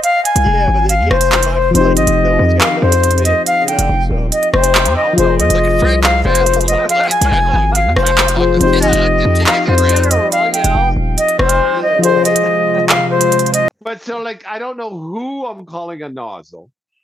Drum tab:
HH |x-----x--x--------------x--------x-----x--------|x-----x--x-----------------------x--x-x-x-x-----|x-----x--x--------------x--x-----x-----x--------|x-----x--x-----------------------x--x-x-x-x-----|
CP |------------------------------------x-----------|------------------------x-----------------------|------------------------------------x-----------|------------------------x-----------------------|
SD |------------------------------r-----------------|------------------------------------------------|------------------------------r-----------------|------------------------------------------------|

HH |x-----x--x--------------x--------x-----x--------|x-----x--x-----------------------x--x-x-x-x-----|x-----x--x--------------x--x-----x--------------|x-----x--x-----------------------x--x-x-x-x-----|
CP |------------------------------------x-----------|------------------------x-----------------------|------------------------------------------------|------------------------x-----------------------|
SD |------------------------------r-----------------|------------------------------------------------|------------------------------r-----------------|------------------------------------------------|